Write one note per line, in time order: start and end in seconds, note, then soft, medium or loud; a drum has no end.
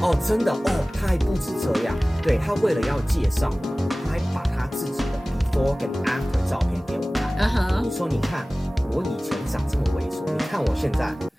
0.00 1.18 C#3 medium
0.00 1.18 F#3 medium
0.00 1.19 A#3 medium
0.00 1.18 F4 medium
0.00 1.19 A#4 medium
0.00 closed hi-hat soft
0.13 0.32 A#1 loud
0.13 kick loud
0.13 closed hi-hat medium
0.13 muted conga soft
0.27 closed hi-hat medium
0.39 0.74 A#3 medium
0.39 0.74 C#4 medium
0.39 0.74 F4 medium
0.39 0.75 G#4 medium
0.39 closed hi-hat medium
0.39 muted conga medium
0.54 closed hi-hat medium
0.67 0.86 F#1 loud
0.67 snare loud
0.67 clap loud
0.67 high conga medium
0.82 closed hi-hat soft
0.94 1.13 D#1 medium
0.94 closed hi-hat medium
0.94 high conga medium
1.08 kick loud
1.08 closed hi-hat medium
1.20 1.40 E1 loud
1.20 3.35 B2 medium
1.20 3.35 E3 medium
1.20 3.35 G#3 medium
1.20 1.33 B3 medium
1.20 1.33 D#4 medium
1.20 3.35 D#4 medium
1.20 1.33 F#4 medium
1.20 1.33 G#4 medium
1.20 3.35 G#4 medium
1.20 kick loud
1.20 closed hi-hat medium
1.20 muted conga medium
1.35 closed hi-hat medium
1.47 1.94 B3 medium
1.47 1.94 D#4 medium
1.47 1.94 F#4 medium
1.47 1.55 G4 medium
1.47 closed hi-hat medium
1.47 muted conga medium
1.55 1.97 G#4 medium
1.62 1.71 E2 medium
1.62 closed hi-hat medium
1.75 snare loud
1.75 clap medium
1.75 high conga medium
1.89 1.98 E1 loud
1.89 closed hi-hat soft
2.02 2.21 E2 loud
2.02 kick loud
2.02 open hi-hat medium
2.16 closed hi-hat soft
2.29 2.48 D#2 loud
2.29 kick loud
2.29 closed hi-hat medium
2.29 muted conga soft
2.43 closed hi-hat soft
2.55 2.90 B3 medium
2.55 2.90 D#4 medium
2.55 2.91 F#4 medium
2.55 2.91 G#4 medium
2.55 closed hi-hat medium
2.55 muted conga soft
2.55 low conga medium
2.70 closed hi-hat medium
2.82 3.11 G#1 medium
2.82 snare loud
2.82 clap medium
2.82 high conga medium
2.98 closed hi-hat medium
3.10 3.30 F1 medium
3.10 kick medium
3.10 closed hi-hat medium
3.10 high conga medium
3.24 kick loud
3.24 closed hi-hat medium
3.37 3.56 F#1 loud
3.37 5.51 C#3 medium
3.37 5.51 F3 medium
3.37 7.66 F#3 medium
3.37 3.49 A#3 medium
3.37 7.66 A#3 medium
3.37 3.49 C#4 medium
3.37 3.49 F4 medium
3.37 7.66 F4 medium
3.37 3.49 G#4 loud
3.37 kick loud
3.37 closed hi-hat medium
3.37 muted conga medium
3.51 closed hi-hat medium
3.64 4.10 A#3 medium
3.64 4.10 C#4 medium
3.64 4.10 F4 medium
3.64 4.10 G#4 medium
3.64 closed hi-hat medium
3.64 muted conga medium
3.78 3.87 F#2 loud
3.78 closed hi-hat medium
3.91 snare loud
3.91 clap loud
3.91 high conga medium
4.05 4.19 F#1 loud
4.05 closed hi-hat medium
4.17 4.37 F#2 loud
4.17 open hi-hat medium
4.33 closed hi-hat soft
4.45 4.65 A#1 loud
4.45 kick loud
4.45 closed hi-hat medium
4.45 muted conga soft
4.59 closed hi-hat medium
4.72 5.06 A#3 medium
4.72 5.07 C#4 medium
4.72 5.07 F4 medium
4.72 5.07 G#4 medium
4.72 closed hi-hat medium
4.72 muted conga medium
4.86 closed hi-hat medium
4.99 5.19 F#1 loud
4.99 snare loud
4.99 clap medium
4.99 high conga medium
5.14 closed hi-hat soft
5.26 5.46 F1 medium
5.26 closed hi-hat medium
5.26 high conga medium
5.40 kick loud
5.40 closed hi-hat medium
5.53 5.73 F#1 loud
5.53 7.67 C#3 medium
5.53 7.67 F3 medium
5.53 5.65 A#3 medium
5.53 5.65 C#4 medium
5.53 5.66 F4 medium
5.53 5.66 G#4 loud
5.53 kick loud
5.53 closed hi-hat medium
5.53 muted conga medium
5.67 closed hi-hat medium
5.80 6.26 A#3 medium
5.80 6.27 C#4 medium
5.80 6.27 F4 medium
5.80 6.27 G#4 medium
5.80 closed hi-hat medium
5.80 muted conga soft
5.94 6.04 F#2 medium
5.94 closed hi-hat medium
6.07 snare loud
6.07 clap medium
6.07 high conga medium
6.21 6.31 F#1 medium
6.21 closed hi-hat soft
6.34 6.54 F#2 loud
6.34 kick loud
6.34 open hi-hat medium
6.48 closed hi-hat soft
6.61 6.81 F2 medium
6.61 kick loud
6.61 closed hi-hat medium
6.61 muted conga soft
6.75 closed hi-hat medium
6.88 7.23 A#3 medium
6.88 7.23 C#4 medium
6.88 7.23 F4 medium
6.88 7.23 G#4 medium
6.88 7.14 C#5 medium
6.88 closed hi-hat medium
6.88 muted conga medium
6.88 low conga medium
7.02 closed hi-hat medium
7.15 7.44 G#1 medium
7.15 7.41 F#5 medium
7.15 snare loud
7.15 clap loud
7.15 high conga medium
7.30 closed hi-hat soft
7.42 7.62 F1 loud
7.42 7.68 A#5 medium
7.42 kick medium
7.42 open hi-hat medium
7.42 high conga medium
7.56 kick loud
7.56 closed hi-hat medium
7.69 7.80 F#1 loud
7.69 9.84 D#3 medium
7.69 9.84 F#3 medium
7.69 9.84 A#3 medium
7.69 8.15 C#4 medium
7.69 11.29 C#4 medium
7.69 8.16 D#4 medium
7.69 11.29 D#4 loud
7.69 8.16 G#4 medium
7.69 8.16 A#4 loud
7.69 kick loud
7.69 closed hi-hat medium
7.69 muted conga medium
7.84 closed hi-hat medium
7.96 closed hi-hat medium
7.96 muted conga medium
8.10 8.30 G#1 medium
8.10 closed hi-hat medium
8.24 snare loud
8.24 clap medium
8.24 high conga medium
8.38 closed hi-hat medium
8.50 8.70 F#1 medium
8.50 open hi-hat medium
8.65 closed hi-hat soft
8.77 8.97 C#2 medium
8.77 kick loud
8.77 closed hi-hat medium
8.92 closed hi-hat soft
9.05 9.39 C#4 medium
9.05 9.39 D#4 medium
9.05 9.39 G#4 medium
9.05 9.40 A#4 medium
9.05 closed hi-hat medium
9.05 muted conga soft
9.05 low conga medium
9.19 closed hi-hat soft
9.32 snare loud
9.32 clap loud
9.32 high conga medium
9.46 9.55 A#1 medium
9.46 closed hi-hat soft
9.58 9.69 C#2 medium
9.58 closed hi-hat medium
9.58 high conga medium
9.73 9.82 D2 medium
9.73 kick medium
9.73 closed hi-hat medium
9.85 10.05 D#2 loud
9.85 11.29 D#3 medium
9.85 11.29 F#3 medium
9.85 11.29 A#3 medium
9.85 10.32 C#4 medium
9.85 10.32 F4 medium
9.85 10.32 F#4 medium
9.85 10.32 A#4 medium
9.85 kick loud
9.85 closed hi-hat medium
9.85 muted conga medium
10.01 closed hi-hat medium
10.13 closed hi-hat medium
10.13 muted conga medium
10.27 10.47 D#3 medium
10.27 closed hi-hat medium
10.40 snare loud
10.40 clap medium
10.40 high conga medium
10.55 closed hi-hat medium
10.66 10.86 D#2 medium
10.66 kick loud
10.66 open hi-hat medium
10.81 closed hi-hat soft
10.94 11.13 D#3 loud
10.94 kick loud
10.94 closed hi-hat medium
10.94 muted conga soft
10.94 low conga medium
11.08 closed hi-hat medium
11.20 11.29 C#4 medium
11.20 11.29 F4 medium
11.20 11.29 F#4 medium
11.20 11.29 A#4 medium
11.20 closed hi-hat medium
11.20 muted conga soft
11.20 low conga medium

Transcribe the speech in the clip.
哦，真的哦，他还不止这样，对，他为了要介绍呢。他还把他自己的 before 跟 after 照片给我看。Uh -huh. 你说，你看我以前长这么猥琐，你看我现在